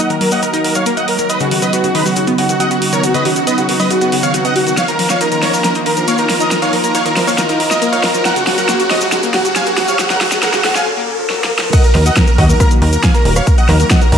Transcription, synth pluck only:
0.10 0.17 D#3 medium
0.21 0.28 F#3 loud
0.32 0.36 A#3 medium
0.43 0.45 D#3 medium
0.53 0.58 D#4 loud
0.64 0.71 D#3 medium
0.75 0.80 F#3 medium
0.86 0.91 A#3 loud
0.97 1.04 D#4 medium
1.19 1.25 F#3 medium
1.40 1.45 C#3 loud
1.51 1.54 D#3 medium
1.62 1.65 F#3 medium
1.73 1.78 B3 loud
1.84 1.91 C#3 medium
1.95 2.01 D#3 loud
2.06 2.10 F#3 medium
2.17 2.19 C#3 medium
2.27 2.32 B3 loud
2.38 2.45 C#3 medium
2.49 2.54 D#3 medium
2.60 2.64 F#3 loud
2.71 2.78 B3 medium
2.93 2.99 D#3 medium
3.14 3.19 C#3 loud
3.25 3.28 D#3 medium
3.36 3.39 F#3 medium
3.47 3.51 B3 loud
3.58 3.65 C#3 medium
3.69 3.75 D#3 medium
3.80 3.84 F#3 medium
3.90 3.93 C#3 medium
4.01 4.06 B3 loud
4.12 4.19 C#3 medium
4.23 4.28 D#3 medium
4.34 4.38 F#3 loud
4.45 4.51 B3 medium
4.66 4.73 D#3 medium
4.88 4.93 D#3 loud
4.99 5.02 F3 medium
5.10 5.13 A#3 medium
5.21 5.25 D#4 loud
5.32 5.38 D#3 medium
5.43 5.49 F3 loud
5.53 5.58 A#3 medium
5.64 5.67 D#3 medium
5.75 5.80 D#4 loud
5.86 5.93 D#3 medium
5.97 6.01 F3 medium
6.08 6.12 A#3 loud
6.19 6.25 D#4 medium
6.40 6.47 F3 medium
6.62 6.67 D#3 loud
6.73 6.76 F3 medium
6.84 6.87 A#3 medium
6.95 6.99 D#4 loud
7.06 7.12 D#3 medium
7.16 7.23 F3 loud
7.27 7.32 A#3 medium
7.38 7.41 D#3 medium
7.49 7.54 D#4 loud
7.60 7.67 D#3 medium
7.71 7.75 F3 medium
7.82 7.86 A#3 loud
7.93 7.99 D#4 medium
8.14 8.21 F3 medium
8.36 8.41 C#3 loud
8.47 8.50 F3 medium
8.58 8.61 F#3 medium
8.69 8.73 A#3 loud
8.80 8.86 C#3 medium
8.90 8.97 F3 loud
9.01 9.06 F#3 medium
9.12 9.15 C#3 medium
9.23 9.28 A#3 loud
9.34 9.41 C#3 medium
9.45 9.49 F3 medium
9.56 9.60 F#3 loud
9.67 9.73 A#3 medium
9.88 9.95 F3 medium
10.10 10.15 C#3 loud
10.21 10.24 F3 medium
10.32 10.34 F#3 medium
10.43 10.47 A#3 loud
10.54 10.60 C#3 medium
10.64 10.71 F3 loud
10.75 10.80 F#3 medium
10.86 10.89 C#3 medium
10.97 11.01 A#3 loud
11.08 11.15 C#3 medium
11.19 11.23 F3 medium
11.30 11.34 F#3 loud
11.40 11.47 A#3 medium
11.62 11.69 F3 medium

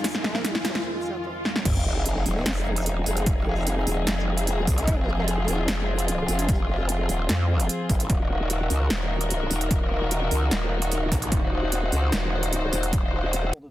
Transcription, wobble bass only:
1.65 2.24 F1 medium
2.26 2.44 D#1 loud
2.46 2.88 F1 loud
2.88 3.05 E1 loud
3.06 3.25 F1 loud
3.26 3.85 F1 loud
3.87 4.05 D#1 loud
4.07 4.49 F1 loud
4.49 4.66 E1 loud
4.67 4.86 C2 loud
4.88 5.46 F1 loud
5.48 5.67 D#1 loud
5.68 6.27 F1 loud
6.28 6.47 F1 loud
6.49 7.07 F1 loud
7.09 7.28 D#1 loud
7.29 7.68 F2 loud
7.89 8.08 G#1 loud
8.10 8.69 D#1 loud
8.70 8.89 C#2 loud
8.90 9.49 D#1 loud
9.51 9.69 D#1 loud
9.71 10.30 D#1 medium
10.31 10.50 C#2 loud
10.51 10.93 D#1 loud
10.93 11.10 D1 loud
11.12 11.30 A#1 loud
11.32 11.91 D#1 loud
11.92 12.11 C#2 loud
12.12 12.71 D#1 loud
12.73 12.91 D#1 loud
12.93 13.52 D#1 loud

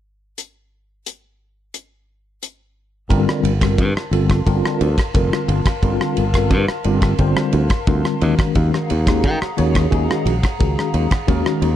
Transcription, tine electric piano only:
3.09 3.50 D3 loud
3.09 3.50 G3 medium
3.09 3.50 C4 medium
3.09 3.51 F4 medium
3.09 3.51 A#4 loud
3.60 3.88 D3 medium
3.60 3.88 G3 medium
3.60 3.88 C4 medium
3.60 3.88 F4 medium
3.60 3.89 A#4 medium
3.96 4.04 F4 soft
3.96 4.05 A#4 soft
4.11 4.39 D3 medium
4.11 4.39 G3 medium
4.11 4.39 C4 medium
4.11 4.39 F4 medium
4.11 4.39 A4 loud
4.45 4.86 D3 loud
4.45 4.87 G3 medium
4.45 4.87 C4 medium
4.45 4.87 F4 medium
4.45 4.87 A#4 medium
4.97 5.06 F4 soft
4.97 5.06 A4 soft
5.15 5.69 D3 medium
5.15 5.69 G3 medium
5.15 5.69 C4 medium
5.15 5.69 F4 medium
5.15 5.69 A#4 medium
5.83 6.23 D3 medium
5.83 6.23 G3 medium
5.83 6.23 C4 medium
5.83 6.24 F4 medium
5.83 6.24 A#4 loud
6.33 6.61 D3 medium
6.33 6.61 G3 medium
6.33 6.61 C4 medium
6.33 6.61 F4 medium
6.33 6.62 A#4 medium
6.69 6.77 C5 soft
6.85 7.12 D3 medium
6.85 7.12 G3 medium
6.85 7.12 C4 medium
6.85 7.12 F4 medium
6.85 7.13 G4 medium
7.19 7.59 D3 medium
7.19 7.60 G3 loud
7.19 7.60 C4 medium
7.19 7.60 F4 medium
7.19 7.60 C5 loud
7.70 7.78 F4 soft
7.70 7.79 G4 soft
7.87 8.21 D3 medium
7.87 8.21 G3 medium
7.87 8.21 C4 medium
7.87 8.22 F4 medium
7.87 8.21 A#4 medium
8.21 8.89 D#3 medium
8.21 8.90 G#3 medium
8.21 8.90 C#4 medium
8.21 8.90 F#4 medium
8.21 8.90 A#4 medium
9.07 9.34 D#3 medium
9.07 9.34 G#3 medium
9.07 9.34 C#4 medium
9.07 9.34 F#4 medium
9.07 9.34 G#4 medium
9.42 9.49 F#4 soft
9.42 9.50 A#4 soft
9.57 9.84 D#3 medium
9.57 9.84 G#3 medium
9.57 9.85 C#4 medium
9.57 9.85 F#4 medium
9.57 9.85 C#5 loud
9.91 10.32 D#3 medium
9.91 10.32 G#3 medium
9.91 10.32 C#4 medium
9.91 10.32 F#4 medium
9.91 10.32 G#4 loud
10.41 10.50 F#4 soft
10.41 10.51 C5 soft
10.59 11.13 D#3 medium
10.59 11.14 G#3 medium
10.59 11.14 C#4 medium
10.59 11.14 F#4 medium
10.59 11.14 G#4 medium
11.27 11.68 D#3 medium
11.27 11.68 G#3 medium
11.27 11.69 C#4 medium
11.27 11.69 F#4 medium
11.27 11.69 A#4 loud

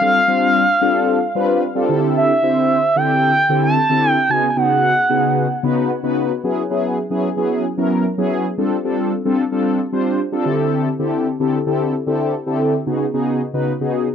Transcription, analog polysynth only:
0.01 0.19 G3 medium
0.01 0.20 C4 medium
0.01 0.20 D4 medium
0.01 0.20 F4 medium
0.01 0.20 A4 medium
0.28 0.65 G3 medium
0.28 0.65 C4 medium
0.28 0.65 D4 medium
0.28 0.65 F4 medium
0.28 0.65 C5 medium
0.81 1.18 G3 medium
0.81 1.18 C4 medium
0.81 1.18 D4 medium
0.81 1.19 F4 medium
0.81 1.19 A4 loud
1.35 1.63 G3 loud
1.35 1.63 C4 medium
1.35 1.63 D4 medium
1.35 1.63 F4 medium
1.35 1.63 B4 loud
1.75 1.89 G3 medium
1.75 1.88 C4 loud
1.75 1.89 D4 medium
1.75 1.89 F4 medium
1.75 1.88 A4 loud
1.89 2.32 D3 loud
1.89 2.32 C4 medium
1.89 2.32 E4 medium
1.89 2.32 G4 medium
1.89 2.32 A4 loud
2.42 2.79 D3 medium
2.42 2.79 C4 medium
2.42 2.79 E4 medium
2.42 2.80 G4 medium
2.42 2.80 C5 medium
2.96 3.33 D3 medium
2.96 3.33 C4 medium
2.96 3.33 E4 medium
2.96 3.33 G4 medium
2.96 3.33 A4 medium
3.49 3.77 D3 medium
3.49 3.77 C4 medium
3.49 3.77 E4 medium
3.49 3.77 G4 medium
3.49 3.77 A4 medium
3.89 4.17 D3 medium
3.89 4.17 C4 medium
3.89 4.17 E4 medium
3.89 4.18 G4 medium
3.89 4.18 A4 medium
4.29 4.48 C#3 medium
4.29 4.48 B3 medium
4.29 4.48 D#4 medium
4.29 4.48 F#4 medium
4.29 4.48 G#4 medium
4.56 4.93 C#3 medium
4.56 4.93 B3 medium
4.56 4.93 D#4 medium
4.56 4.93 F#4 medium
4.56 4.94 G#4 medium
5.09 5.47 C#3 medium
5.09 5.47 B3 medium
5.09 5.47 D#4 medium
5.09 5.47 F#4 medium
5.09 5.47 G#4 medium
5.63 5.91 C#3 loud
5.63 5.91 B3 medium
5.63 5.91 D#4 medium
5.63 5.91 F#4 medium
5.63 5.91 B4 loud
6.03 6.31 C#3 medium
6.03 6.31 B3 medium
6.03 6.31 D#4 medium
6.03 6.31 F#4 medium
6.03 6.32 B4 loud
6.44 6.62 F#3 medium
6.44 6.62 B3 medium
6.44 6.62 C#4 medium
6.44 6.63 E4 medium
6.44 6.63 G#4 loud
6.70 6.98 F#3 medium
6.70 6.98 B3 medium
6.70 6.98 C#4 medium
6.70 6.98 E4 medium
6.70 6.99 G#4 medium
7.10 7.29 F#3 medium
7.10 7.29 B3 medium
7.10 7.29 C#4 medium
7.10 7.29 E4 medium
7.10 7.29 G#4 loud
7.36 7.65 F#3 medium
7.36 7.65 B3 medium
7.36 7.65 C#4 medium
7.36 7.65 E4 medium
7.36 7.65 G#4 loud
7.77 8.05 F#3 medium
7.77 8.05 B3 medium
7.77 8.06 C#4 medium
7.77 8.06 E4 medium
7.77 8.06 A#4 loud
8.18 8.46 F#3 loud
8.18 8.46 B3 medium
8.18 8.46 C#4 medium
8.18 8.46 E4 medium
8.18 8.46 G#4 loud
8.58 8.76 G3 medium
8.58 8.77 C4 medium
8.58 8.77 D4 medium
8.58 8.77 F4 medium
8.58 8.77 A4 medium
8.84 9.12 G3 medium
8.84 9.12 C4 medium
8.84 9.13 D4 medium
8.84 9.13 F4 medium
8.84 9.13 A4 medium
9.25 9.44 G3 loud
9.25 9.44 C4 medium
9.25 9.44 D4 medium
9.25 9.44 F4 medium
9.25 9.44 A4 loud
9.51 9.79 G3 medium
9.51 9.79 C4 medium
9.51 9.80 D4 medium
9.51 9.80 F4 medium
9.51 9.80 A4 loud
9.92 10.20 G3 loud
9.92 10.20 C4 medium
9.92 10.20 D4 medium
9.92 10.20 F4 medium
9.92 10.20 C5 loud
10.32 10.46 G3 loud
10.32 10.45 C4 medium
10.32 10.46 D4 medium
10.32 10.46 F4 medium
10.32 10.45 A4 loud
10.45 10.88 D3 medium
10.45 10.89 C4 medium
10.45 10.89 E4 medium
10.45 10.89 G4 medium
10.45 10.89 A4 loud
10.99 11.27 D3 medium
10.99 11.27 C4 medium
10.99 11.27 E4 medium
10.99 11.27 G4 medium
10.99 11.27 A4 medium
11.40 11.58 D3 medium
11.40 11.58 C4 medium
11.40 11.58 E4 medium
11.40 11.58 G4 medium
11.40 11.58 A4 loud
11.66 11.94 D3 medium
11.66 11.94 C4 medium
11.66 11.94 E4 medium
11.66 11.94 G4 medium
11.66 11.94 A4 loud
12.06 12.34 D3 medium
12.06 12.34 C4 medium
12.06 12.34 E4 medium
12.06 12.35 G4 medium
12.06 12.35 A4 loud
12.46 12.74 D3 medium
12.46 12.74 C4 medium
12.46 12.74 E4 medium
12.46 12.75 G4 medium
12.46 12.75 A4 loud
12.86 13.05 C#3 medium
12.86 13.05 B3 medium
12.86 13.05 D#4 medium
12.86 13.05 F#4 medium
12.86 13.05 G#4 medium
13.14 13.41 C#3 medium
13.14 13.41 B3 medium
13.14 13.42 D#4 medium
13.14 13.42 F#4 medium
13.14 13.42 G#4 loud
13.53 13.72 C#3 medium
13.53 13.72 B3 medium
13.53 13.72 D#4 medium
13.53 13.72 F#4 medium
13.53 13.72 B4 medium
13.80 14.08 C#3 medium
13.80 14.08 B3 medium
13.80 14.08 D#4 medium
13.80 14.09 F#4 medium
13.80 14.09 G#4 medium

